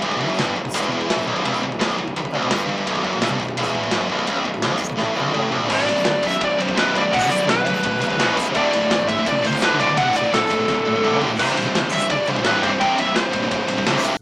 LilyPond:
<<
  \new Staff \with { instrumentName = "Lead electric guitar" } { \time 4/4 \key b \phrygian \tempo 4 = 169 r1 | r1 | r1 | r1 |
d''4. e''8 d''8 c''8 b'8 d''8 | fis''8 d''8 b'2~ b'8 r8 | d''4. e''8 d''8 c''8 b'8 d''8 | fis''8 d''8 a'2~ a'8 r8 |
c''4. e''8 d''8 c''8 b'8 c''8 | g''8 e''8 c''2~ c''8 r8 | }
  \new Staff \with { instrumentName = "Distorted electric guitar" } { \clef bass \time 4/4 \key b \phrygian r1 | r1 | r1 | r1 |
<b,, fis, b,>1 | <b,, fis, b,>1 | <d, a, d>1 | <d, a, d>1 |
<c, g, c>1 | <c, g, c>1 | }
  \new Staff \with { instrumentName = "Distorted electric guitar" } { \clef bass \time 4/4 \key b \phrygian b,,8 fis,8 g,8 b,,8 e,4 fis,8 b,,8 | cis,8 b,,8 b,,8 b,,8 b,,8 d,8 g,4 | b,,8 fis,8 g,8 b,,8 e,4 fis,8 b,,8 | cis,8 b,,8 b,,8 b,,8 a,8 b,,8 a,8 d,8 |
<b,, fis, b,>8 <b,, fis,>16 <b,, fis,>16 <b,, fis,>8 <b,, fis,>16 <b,, fis,>16 <b,, fis,>8 <b,, fis,>16 <b,, fis,>16 <b,, fis, b,>8 <b,, fis, b,>16 <b,, fis,>16 | <b,, fis, b,>8 <b,, fis,>16 <b,, fis,>16 <b,, fis,>8 <b,, fis,>16 <b,, fis,>16 <b,, fis,>8 <b,, fis,>16 <b,, fis,>16 <b,, fis, b,>8 <b,, fis, b,>16 <b,, fis,>16 | <d, a, d>8 <d, a,>16 <d, a,>16 <d, a,>8 <d, a,>16 <d, a,>16 <d, a,>8 <d, a,>16 <d, a,>16 <d, a, d>8 <d, a, d>16 <d, a,>16 | <d, a, d>8 <d, a,>16 <d, a,>16 <d, a,>8 <d, a,>16 <d, a,>16 <d, a,>8 <d, a,>16 <d, a,>16 <d, a, d>8 <d, a, d>16 <d, a,>16 |
<c, g, c>8 <c, g,>16 <c, g,>16 <c, g,>8 <c, g,>16 <c, g,>16 <c, g,>8 <c, g,>16 <c, g,>16 <c, g, c>8 <c, g, c>16 <c, g,>16 | <c, g, c>8 <c, g,>16 <c, g,>16 <c, g,>8 <c, g,>16 <c, g,>16 <c, g,>8 <c, g,>16 <c, g,>16 <c, g, c>8 <c, g, c>16 r16 | }
  \new Staff \with { instrumentName = "Distorted electric guitar" } { \clef bass \time 4/4 \key b \phrygian b,,8 fis,8 g,8 b,,8 e,4 fis,8 b,,8 | cis,8 b,,8 b,,8 b,,8 b,,8 d,8 g,4 | b,,8 fis,8 g,8 b,,8 e,4 fis,8 b,,8 | cis,8 b,,8 b,,8 b,,8 a,8 b,,8 a,8 d,8 |
<b,, fis, b,>8 <b,, fis,>16 <b,, fis,>16 <b,, fis,>8 <b,, fis,>16 <b,, fis,>16 <b,, fis,>8 <b,, fis,>16 <b,, fis,>16 <b,, fis, b,>8 <b,, fis, b,>16 <b,, fis,>16 | <b,, fis, b,>8 <b,, fis,>16 <b,, fis,>16 <b,, fis,>8 <b,, fis,>16 <b,, fis,>16 <b,, fis,>8 <b,, fis,>16 <b,, fis,>16 <b,, fis, b,>8 <b,, fis, b,>16 <b,, fis,>16 | <d, a, d>8 <d, a,>16 <d, a,>16 <d, a,>8 <d, a,>16 <d, a,>16 <d, a,>8 <d, a,>16 <d, a,>16 <d, a, d>8 <d, a, d>16 <d, a,>16 | <d, a, d>8 <d, a,>16 <d, a,>16 <d, a,>8 <d, a,>16 <d, a,>16 <d, a,>8 <d, a,>16 <d, a,>16 <d, a, d>8 <d, a, d>16 <d, a,>16 |
<c, g, c>8 <c, g,>16 <c, g,>16 <c, g,>8 <c, g,>16 <c, g,>16 <c, g,>8 <c, g,>16 <c, g,>16 <c, g, c>8 <c, g, c>16 <c, g,>16 | <c, g, c>8 <c, g,>16 <c, g,>16 <c, g,>8 <c, g,>16 <c, g,>16 <c, g,>8 <c, g,>16 <c, g,>16 <c, g, c>8 <c, g, c>16 r16 | }
  \new Staff \with { instrumentName = "Picked electric bass" } { \clef bass \time 4/4 \key b \phrygian b,,,8 fis,,8 g,,8 b,,,8 e,,4 fis,,8 b,,,8 | cis,,8 b,,,8 b,,,8 b,,,8 b,,,8 d,,8 g,,4 | b,,,8 fis,,8 g,,8 b,,,8 e,,4 fis,,8 b,,,8 | cis,,8 b,,,8 b,,,8 b,,,8 a,,8 b,,,8 a,,8 d,,8 |
b,,,8 b,,,8 fis,,8 b,,,8 fis,,8 b,,,8 b,,,8 b,,,8 | b,,,4 b,,,8 b,,,8 b,,,8 b,,,8 a,,8 b,,,8 | d,,8 d,,8 a,,8 d,,8 a,,8 d,,8 d,,8 d,,8 | d,,4 d,,8 d,,8 d,,8 d,,8 c,8 b,,,8 |
c,,8 c,,8 g,,8 c,,8 g,,8 c,,8 c,,8 c,,8 | c,,4 c,,8 c,,8 c,,8 c,,8 a,,8 c,,8 | }
  \new DrumStaff \with { instrumentName = "Drums" } \drummode { \time 4/4 <bd rb>16 bd16 bd16 bd16 <bd rb sn>16 bd16 bd16 bd16 <bd rb>16 bd16 bd16 bd16 <bd rb sn>16 bd16 bd16 bd16 | <bd rb>16 bd16 bd16 bd16 <bd rb sn>16 bd16 bd16 bd16 <bd rb>16 bd16 bd16 bd16 <bd rb sn>16 bd16 bd16 bd16 | <bd rb>16 bd16 bd16 bd16 <bd rb sn>16 bd16 bd16 bd16 <bd rb>16 bd16 bd16 bd16 <bd rb sn>16 bd16 bd16 bd16 | <bd rb>16 bd16 bd16 bd16 <bd rb sn>16 bd16 bd16 bd16 <bd sn>4 <bd toml>8 tomfh8 |
<cymc bd>8 cymr8 <cymr sn>8 <bd cymr>8 <bd cymr>8 cymr16 bd16 <cymr sn>8 <bd cymr>8 | <bd cymr>8 cymr8 <cymr sn>8 <bd cymr>8 <bd cymr>8 cymr16 bd16 <cymr sn>8 <bd cymr>8 | <bd cymr>8 cymr8 <cymr sn>8 <bd cymr>8 <bd cymr>8 cymr16 bd16 <cymr sn>8 <bd cymr>8 | <bd cymr>8 cymr8 <cymr sn>8 <bd cymr>8 <bd sn>4 toml8 tomfh8 |
<cymc bd>8 cymr8 <cymr sn>8 <bd cymr>8 <bd cymr>8 cymr16 bd16 <cymr sn>8 <bd cymr>8 | <bd cymr>8 cymr8 <cymr sn>8 <bd cymr>8 <bd cymr>8 cymr16 bd16 <cymr sn>8 <bd cymr>8 | }
>>